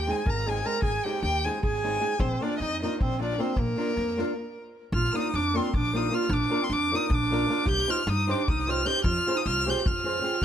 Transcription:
Already playing: G4 G5
0.07 G#3 C4 D#4 G#4 G#5, snare
0.26 G#1 A#4 A#5, kick
0.37 snare
0.46 G#3 C4 D#4 G#4 G#5, snare
0.55 snare
0.64 G#3 C4 D#4 G#4 A#4 A#5, snare
0.82 G#1 G#4 G#5, kick
1.04 G#3 C4 D#4 G4 G#4 G5, snare
1.14 snare
1.23 D#2 G4 G5, snare
1.44 G#3 C4 D#4 G#4 G#5, snare
1.63 G#1 G#4 G#5, kick
1.73 snare
1.84 G#3 C4 D#4 G#4, snare
1.93 snare
2.00 G#3 C4 D#4 G#4
2.19 A#1 C4 C5, kick
2.41 A#3 D4 F4 A#4 D5, snare
2.51 snare
2.59 F2 D#4 D#5, snare
2.82 A#3 D4 D#4 F4 A#4 D#5, snare
3.01 A#1 C4 C5, kick
3.11 snare
3.19 A#3 D4 F4 A#4, snare
3.23 D5
3.30 snare
3.38 A#3 C4 D4 F4 A#4 C5, snare
3.56 A#1 A#3 A#4, kick
3.76 A#3 D4 F4 A#4, snare
3.88 snare
3.96 F2, snare
4.07 snare
4.17 A#3 D4 F4 A#4, snare
4.92 A#1 F4 F6, kick
5.04 snare
5.13 A#3 D4 D#4 F4 A#4 D#6, snare
5.34 F2 D4 D6, snare
5.54 A#3 C4 D4 F4 A#4 C6, snare
5.74 A#1 D4 D6, kick
5.84 snare
5.93 A#3 D4 D#4 F4 A#4 D#6, snare
6.11 A#3 D4 F4 A#4 F6, snare
6.21 snare
6.29 A#1 D4 D6, kick
6.41 snare
6.50 A#3 D4 F4 A#4, snare
6.62 C4 C6
6.70 F2 D4 D6, snare
6.92 A#3 D4 D#4 F4 A#4, snare
6.96 D#6
7.10 A#1 D4, kick
7.15 D6
7.22 snare
7.31 A#3 D4 F4 A#4, snare
7.48 A#3 D4 F4 A#4, snare
7.58 snare
7.66 C2 G4 G6, kick
7.78 snare
7.88 C4 D#4 F4 G4 C5 F6, snare
8.03 F4 F6
8.07 G2 D#4 D#6, snare
8.27 C4 D4 D#4 G4 C5, snare
8.31 D6
8.48 C2 D#4 D#6, kick
8.58 snare
8.67 C4 D#4 F4 G4 C5 F6, snare
8.85 C4 D#4 G4 C5 G6, snare
8.95 snare
9.04 F2 F4 F6, kick
9.16 snare
9.26 C4 F4 G#4 C5, snare
9.35 D#4 D#6, snare
9.45 C2 F4 F6, snare
9.56 snare
9.66 C4 F4 G4 G#4 C5 G6, snare
9.77 snare
9.85 F2 F4 F6, kick
9.97 snare
10.04 C4 F4 G#4 C5, snare
10.15 snare
10.22 C4 F4 G#4 C5, snare
10.33 snare
10.42 G4, kick

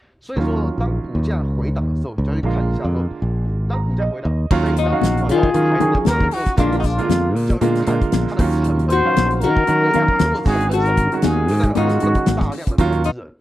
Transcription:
0.36 D#2 D#3 F#3 C#4 F4
0.78 A#1
1.04 muted fingered electric bass stroke
1.15 D#2
1.41 C#2
1.81 D#2
2.18 C#2
2.43 A#1 D3 G#3 A#3 F4
2.84 F2
3.11 muted fingered electric bass stroke
3.22 A#1
3.48 G#1
3.73 A#5
3.88 A#1
4.00 D#5
4.25 D#2
4.51 D#2 D#3 F#3 C#4 F4, kick, crash, muted conga
4.66 closed hi-hat
4.77 C#4 D#4 F4, closed hi-hat
4.82 F#4
4.91 D#3 F#3 C#4 F5
5.02 A#1, snare, closed hi-hat, high conga
5.17 closed hi-hat
5.29 D#3 F4 G#4, closed hi-hat
5.43 kick
5.54 D#3 F#3 C#4 F4, closed hi-hat, muted conga
5.80 D#3 F#3 C#4 G#4, closed hi-hat, muted conga, high conga
5.95 kick
6.05 D#2 F#4 A#4, snare, closed hi-hat, high conga
6.20 kick
6.31 D#4 F#4, open hi-hat, muted conga
6.46 C#4 F4, kick, snare, closed hi-hat
6.57 A#1 D3 G#3 A#3 D4 F4, kick, closed hi-hat, muted conga
6.72 closed hi-hat
6.78 D#4 F#4
6.83 A#3 D4 F4 G#4, kick, closed hi-hat
6.98 D3 G#3 A#3 F4, closed hi-hat
7.09 F2, snare, closed hi-hat, high conga
7.35 A#2, open hi-hat
7.50 kick, closed hi-hat
7.61 A#2 D3 G#3 A#3 F4, closed hi-hat, muted conga, high conga
7.75 snare, closed hi-hat
7.87 A#2 D3 G#3 A#3 F4, closed hi-hat, muted conga
8.01 kick, closed hi-hat
8.12 A#1, snare, closed hi-hat, high conga
8.28 snare
8.39 D#2 D#3 F#3 C#4 F4, kick, open hi-hat
8.53 closed hi-hat
8.64 closed hi-hat, muted conga
8.79 closed hi-hat
8.88 C#4 C5, closed hi-hat
8.92 F4 F#4
9.05 D#3 F#3 C#4 F5
9.17 A#1, snare, closed hi-hat, high conga
9.31 closed hi-hat
9.40 D#3 F#4 A#4, closed hi-hat
9.57 kick
9.67 D#3 F#3 C#4 F#4, closed hi-hat, muted conga
9.94 D#3 F#3 C#4 F5, closed hi-hat, muted conga, high conga
10.08 kick
10.19 D#2, snare, closed hi-hat, high conga
10.35 snare
10.45 G#1 D#3 G#3 C#4 D#4 F#4 G#4, kick, open hi-hat, muted conga
10.61 closed hi-hat
10.71 F#4 A#4, closed hi-hat, muted conga
10.86 closed hi-hat
10.97 C#4 F#4, kick, closed hi-hat
11.12 D#3 G#3 C#4 F#4, closed hi-hat
11.22 D#2 D#4 G#4, snare, closed hi-hat, high conga
11.48 G#2, open hi-hat
11.63 kick, closed hi-hat
11.75 G#2 D#3 G#3 C#4 D#4 F4 F#4, closed hi-hat, muted conga, high conga
11.89 snare, closed hi-hat
12.00 G#2 D#3 G#3 C#4 F#4, closed hi-hat, muted conga
12.15 kick, closed hi-hat
12.26 G#1, snare, closed hi-hat, high conga
12.41 kick, snare
12.52 open hi-hat, muted conga
12.67 C#4 F4, kick, closed hi-hat
12.78 D#2 D#3 F#3 C#4 F4, kick, closed hi-hat
12.92 closed hi-hat
13.04 D#4 F#4 G#4, closed hi-hat

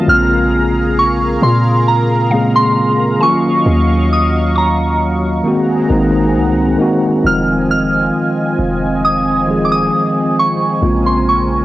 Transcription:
Already playing: D#5
0.06 A#1 C#3 G#3 A#3 C4 F4 G#4 A#4 F5 A#5 F6
0.99 C#6
1.42 A#2 C6
1.88 A#5
2.30 C#3 G#3 A#3 C4 F5
2.34 G#4
2.56 C6
3.19 D#3 F3 F#3 A#3 C#4 F4 D#5 F5 G#5 C#6
3.27 F#3
3.66 D#2
4.13 D#6
4.56 A#5 C#6
5.43 D#3 G#3 A#3 C4 G#4 F#5 A#5
5.48 F#4
5.88 G#1 D#3 G#3 A#3 C4 D#4
6.35 C2
6.78 D#3 G#3 A#3 C4
6.82 F#4
7.22 F1 D#3 F3 G#3 C4 F4 D#5 G#5
7.27 F4 F6
7.71 F6
8.59 F1
9.05 D#6
9.46 D#3 F3 G#3 C4
9.51 G#4
9.65 D6
9.72 D#6
10.39 C#6
10.81 A#1 C#3 G#3 A#3 C4 F4 A#4 G#5
11.06 C6
11.29 C#6

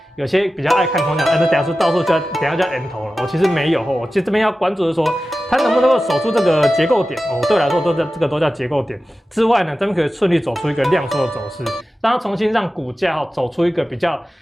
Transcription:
Already playing: A5
0.70 B4
0.98 D5
1.19 G5
1.25 E3 E5
1.81 D5
2.07 B4
2.35 A4
2.62 A4
3.17 G4
3.44 G4
5.06 B4
5.32 D5
5.58 E3 E5
6.10 D5
6.37 D5
6.63 E5
7.17 E5
7.43 D5
7.70 A4
10.56 A4
10.84 B4
11.11 D5
11.66 D5

